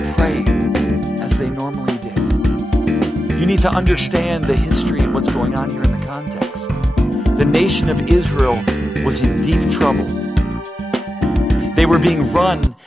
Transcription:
Already playing: G4 B4 F5 A5
0.04 closed hi-hat
0.18 D#2 G3 A#3 D4 F4 D5 G5, kick, closed hi-hat
0.32 closed hi-hat, high conga
0.46 D#2 G3 A#3 D4 F4, kick, closed hi-hat
0.60 closed hi-hat, high conga
0.75 D2, snare, clap
0.89 closed hi-hat, muted conga, high conga, low conga
1.03 closed hi-hat, low conga
1.17 closed hi-hat
1.31 A#1, kick, closed hi-hat, muted conga, high conga
1.45 closed hi-hat, muted conga
1.60 closed hi-hat
1.74 closed hi-hat, high conga
1.88 snare, clap, muted conga
2.02 closed hi-hat, high conga
2.16 C2 A#3 D4 D#4 F4 D5, open hi-hat, low conga
2.30 kick, closed hi-hat
2.44 C2, kick, closed hi-hat, muted conga
2.59 closed hi-hat, muted conga, high conga
2.73 A#3 D4 D#4 F4, kick, closed hi-hat
2.87 D#2, closed hi-hat, high conga
3.02 snare, clap, muted conga
3.16 closed hi-hat, muted conga, high conga, low conga
3.29 D#2, closed hi-hat, low conga
3.44 closed hi-hat
3.58 kick, closed hi-hat, muted conga, high conga
3.72 C2, closed hi-hat, muted conga
3.86 C3, kick, closed hi-hat
4.00 closed hi-hat, high conga
4.14 C2, snare, clap
4.29 closed hi-hat, high conga
4.42 A1, open hi-hat, low conga
4.57 kick, closed hi-hat
4.70 A#1 A3 C4 D4 F4 A4 C5, kick, closed hi-hat, muted conga
4.85 closed hi-hat, muted conga, high conga
4.98 A#1 A3 C4 D4 F4, kick, closed hi-hat
5.13 closed hi-hat, high conga
5.28 A1, snare, clap
5.42 closed hi-hat, muted conga, high conga, low conga
5.55 closed hi-hat, low conga
5.70 closed hi-hat
5.84 G1, kick, closed hi-hat, high conga
5.99 closed hi-hat, muted conga
6.13 closed hi-hat
6.27 closed hi-hat, high conga
6.41 snare, clap, muted conga
6.55 closed hi-hat, muted conga, high conga
6.69 F1, open hi-hat, low conga
6.84 kick, closed hi-hat
6.97 G1 A3 B3 D4 F4 G4 B4 F5 A5, kick, closed hi-hat, muted conga
7.12 closed hi-hat, muted conga, high conga
7.25 A3 B3 D4 F4, kick, closed hi-hat
7.40 F1, closed hi-hat, high conga
7.55 snare, clap, muted conga
7.69 closed hi-hat, muted conga, high conga, low conga
7.82 G1, closed hi-hat, low conga
7.97 closed hi-hat
8.11 kick, closed hi-hat, muted conga, high conga
8.25 G1, closed hi-hat
8.39 G2, kick, closed hi-hat
8.53 closed hi-hat, high conga
8.67 D2, snare, clap
8.81 closed hi-hat, muted conga, high conga
8.95 D2, open hi-hat, low conga
9.10 closed hi-hat
9.23 D#2 G3 A#3 D4 F4 D5 G5 A#5, kick, closed hi-hat, muted conga
9.38 closed hi-hat, muted conga, high conga
9.52 D#2 G3 A#3 D4 F4, kick, closed hi-hat
9.66 closed hi-hat, high conga
9.80 D2, snare, clap
9.95 closed hi-hat, high conga, low conga
10.08 closed hi-hat, low conga
10.23 closed hi-hat
10.37 A#1, kick, closed hi-hat, muted conga, high conga
10.51 closed hi-hat, muted conga
10.65 closed hi-hat
10.79 closed hi-hat, high conga
10.94 snare, clap
11.07 closed hi-hat, high conga
11.21 C2 A#3 D4 D#4 F4 A#5, open hi-hat, low conga
11.36 kick, closed hi-hat
11.50 C2, kick, closed hi-hat, muted conga
11.64 closed hi-hat, muted conga, high conga
11.78 A#3 D4 D#4 E4, kick, closed hi-hat
11.85 F4
11.92 D#2, closed hi-hat, high conga
12.07 snare, clap, muted conga
12.21 closed hi-hat, muted conga, high conga, low conga
12.34 D#2, closed hi-hat, low conga
12.49 closed hi-hat
12.63 kick, closed hi-hat, high conga

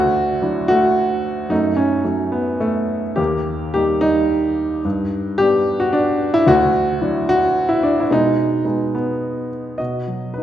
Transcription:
Already playing: D2 A3 F#4
0.42 F#3 D4 E4
0.68 A3 F#4
1.49 F#2 A3 D#4
1.76 C#4
2.04 F#3 A3 C#4
2.32 B3
2.60 A3
3.16 D#2 A#3 G4
3.74 G3 A#3 D#4 G4
4.01 G3 D#4
4.85 G2
5.38 G3 B3 D4 G4
5.80 F#4
5.93 D4
6.34 E4
6.47 D2 A3 F#4
7.01 F#3 D4 E4
7.29 F#4
7.69 E4
7.83 D4
8.00 E4
8.10 B2 G#3 D#4
8.65 G#3 B3 D#4
8.95 B3
9.78 B2 F#4 D#5
10.08 F#3
10.34 D#4 B4

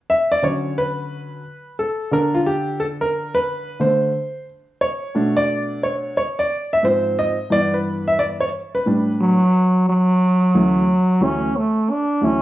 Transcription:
0.10 E5
0.32 D5
0.42 D3 F#3 C#4 C#5
0.78 B4
1.79 A4
2.11 D3 D4 A4 A#4
2.34 F4
2.46 G4
2.80 A4
3.01 A#4
3.35 B4
3.80 D3 A3 D4 C5
4.81 C#5
5.15 B2 A3 D4
5.37 D5
5.83 C#5
6.17 C#5
6.39 D5
6.73 E5
6.83 G#2 F3 C4 C5
7.18 D#5
7.50 G2 E3 B3 D5
7.74 B4
8.08 E5
8.19 D5
8.40 C#5
8.75 B4
8.86 A2 G3 D4
9.21 F#3
9.88 F#3
10.54 D2 E3 F#3 A3 C#4
11.20 D2 E3 F#3 A3 C#4
11.57 A3
11.91 D4
12.21 D2 E3 F#3 A3 C#4 E4

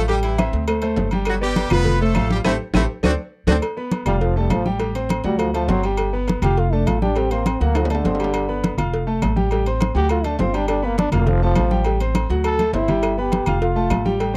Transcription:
Already playing: A1
0.08 G3 G4 G5, cowbell, high conga, low agogo
0.23 E3 E4, high conga, low agogo
0.38 C4 C5 E5, cowbell, high conga, low timbale, low agogo, claves
0.53 D2, cowbell, high conga
0.68 A3 A4 C5, cowbell, high conga, low agogo, claves
0.82 A3 A4 C5, high conga, low agogo
0.96 G1, cowbell, high conga, low timbale
1.11 G3 G4 G5, high conga, low agogo
1.25 F#3 F#4, cowbell, high conga, low agogo, claves
1.41 G3 B3 G4 B4 D5, high conga
1.56 cowbell, high conga, low timbale, low agogo
1.70 F1 F3 B3 F4 B4 F5, cowbell, high conga, low conga, low agogo, claves
1.85 cowbell, high conga, low conga
2.01 A3 A4 C5, high conga
2.15 A1 F3 F4 F5, cowbell, high conga, low timbale, low agogo, claves
2.30 G3 G4, high conga
2.45 A1 A3 C4 E4 G4 A4 C5, cowbell, high conga, high timbale, claves
2.74 A1 A3 C4 E4 G4 A4 C5, cowbell, high conga, high timbale, claves
3.03 D2 C4 D4 F#4 A4 C5 D5, cowbell, high conga, high timbale, claves
3.47 D2 C4 D4 F#4 A4 C5 D5, cowbell, high conga, high timbale, claves
3.62 cowbell, high conga, low agogo
3.77 B3 B4 B5, high conga
3.91 cowbell, high conga, low timbale, low agogo
4.06 F1 G3 F4 F5 F6, cowbell, high conga, low conga, low agogo
4.21 F3, cowbell, high conga
4.36 G3 A3 A4 A5, high conga
4.50 A1 F3, cowbell, high conga, low timbale, low agogo
4.65 G3 G4 G5, high conga
4.79 G3 G4 G5, cowbell, high conga, low agogo
4.95 C4 C5 C6, high conga, low agogo
5.09 cowbell, high conga, low timbale, low agogo
5.24 D2 F#3 G3 F#4 F#5, cowbell, high conga
5.39 F3, cowbell, high conga, low agogo
5.54 F3 A3 A4 A5, high conga, low agogo
5.68 G1 F#3 C4 C5 C6, cowbell, high conga, low timbale
5.83 G3 G4 G5, low agogo
5.97 cowbell, high conga, low agogo
6.13 B3 B4 B5, high conga
6.28 cowbell, high conga, low timbale, low agogo
6.42 F1 F4 G4 F5 F6, cowbell, high conga, low conga, low agogo
6.57 F4, cowbell, high conga
6.73 A3 D4 A4 A5, high conga
6.86 A1 F4, cowbell, high conga, low timbale, low agogo
7.02 G3 D4 G4 G5, high conga
7.16 G3 C4 G4 G5, cowbell, high conga, low agogo
7.31 A#3 C4 C5 C6, high conga, low agogo
7.46 C4, cowbell, high conga, low timbale, low agogo
7.61 D2 F#3 A#3 F#4 F#5, cowbell, high conga
7.75 F3, cowbell, high conga, high timbale, low agogo
7.85 low timbale
7.90 D3 A3 A4 A5, high conga, low agogo
7.95 low timbale
8.05 G1 C4 C5 C6, cowbell, high conga, low timbale
8.15 low timbale
8.20 G3 G4 G5, low agogo
8.24 low timbale
8.34 cowbell, high conga, low agogo
8.49 B3 B4 B5, high conga
8.64 cowbell, high conga, low timbale, low agogo
8.77 F1 F4 F5 F6, cowbell, high conga, low conga, low agogo
8.93 cowbell, high conga
9.07 A3 A4 A5, high conga
9.22 A1, cowbell, high conga, low timbale, low agogo
9.36 G3 G4 G5, high conga
9.51 G3 G4 G5, cowbell, high conga, low agogo
9.66 C4 C5 C6, high conga, low agogo
9.81 cowbell, high conga, low timbale, low agogo
9.95 D2 F#3 F#4 G4 F#5, cowbell, high conga
10.09 F4, cowbell, high conga, low agogo
10.24 A3 D4 A4 A5, high conga, low agogo
10.39 G1 C4 F4 C5 C6, cowbell, high conga, low timbale
10.54 G3 D4 G4 G5, low agogo
10.68 D4, cowbell, high conga, low agogo
10.82 A#3 B3 B4 B5, high conga
10.98 D4, cowbell, high conga, low timbale, low agogo
11.12 F1 A#3 F4 F5 F6, cowbell, high conga, low conga, low agogo
11.27 F3, cowbell, high conga, low conga
11.42 F3 A3 A4 A5, high conga
11.56 A1, cowbell, high conga, low timbale, low agogo
11.71 G3 G4 G5, high conga
11.84 G3 G4 G5, cowbell, high conga, low agogo
12.00 C4 C5 C6, high conga, low agogo
12.15 cowbell, high conga, low timbale, low agogo
12.30 D2 F#3 F#4 F#5, cowbell, high conga
12.44 A4, cowbell, high conga, low agogo
12.59 A3 A4 A5, high conga, low agogo
12.73 G1 C4 E4 C5 C6, cowbell, low timbale
12.88 G3 G4 G5, low conga, low agogo
13.03 cowbell, high conga, low agogo, claves
13.18 B3 G4 B4 B5, high conga
13.32 cowbell, high conga, low timbale, low agogo
13.46 F1 F4 F5 F6, cowbell, high conga, low conga, low agogo, claves
13.62 F4, cowbell, high conga
13.76 A3 A4 A5, high conga
13.90 A1, cowbell, high conga, low timbale, low agogo, claves
14.05 G3 G4 G5, high conga
14.19 G3 G4 G5, cowbell, high conga, low agogo
14.33 C4 C5

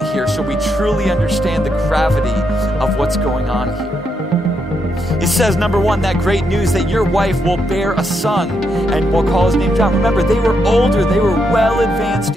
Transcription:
Already playing: G#1 G#3 C4 D#4 C5 D#5 F5 G5
0.02 D#3
0.14 G3
0.27 G#2
0.40 G#3 D5
0.53 G3
0.66 G#3
0.70 A#4
0.79 G#3
0.92 D#3 C5
1.05 G3
1.18 G#2
1.31 G#3
1.44 G3
1.57 G#3
1.71 G#3 D5
1.84 D#3
1.97 G3 C5
2.10 G#2
2.23 G#3 D#5
2.36 G3
2.49 G#3
2.62 G#3
2.75 D#3
2.88 G3
3.01 G#2
3.15 G#3
3.27 C4
3.41 G#2
3.54 G#3
3.67 G#2
3.80 C4
3.93 D3
4.06 F1 C4
4.19 D#3
4.32 F3
4.45 F3
4.55 C3 F4
4.71 D#3
4.84 F2
4.97 C4
5.10 D#3
5.23 F3
5.36 F3
5.49 C3
5.62 D#3
5.75 F2
5.88 C4
6.02 D#3
6.14 F3
6.28 F3
6.41 C3
6.54 D#3
6.67 F2
6.80 C4
6.93 D#3
7.06 F3
7.19 F3
7.32 C3
7.45 D#3
7.58 F2
7.71 C4
7.84 D#3
7.97 F3
8.10 F3
8.23 G1 D3 G3 A#3
8.37 F3
8.49 G2 G4
8.59 D4 A#4
8.75 F3
8.88 G3
9.01 G3
9.10 D5
9.14 D3
9.27 F3 A#4
9.41 G2
9.54 D4
9.67 F3
9.80 G3 C5
9.93 G3
10.06 D3
10.19 F3
10.32 G2 A#4
10.45 D4
10.58 F3
10.71 G3
10.84 G3 D5
10.97 D3
11.10 F3
11.23 G2
11.36 D4 F5
11.50 F3
11.62 G3 G5
11.76 D4
11.89 D4
12.01 G3
12.15 A#2
12.28 D3

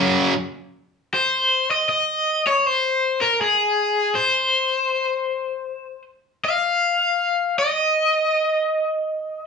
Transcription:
Already playing: F#2 C#3 F#3 F#5
1.14 C5
1.71 D#5
1.89 D#5
2.47 C#5
2.66 C5
3.21 A#4
3.41 G#4
4.15 C5
6.45 F5
7.59 D#5

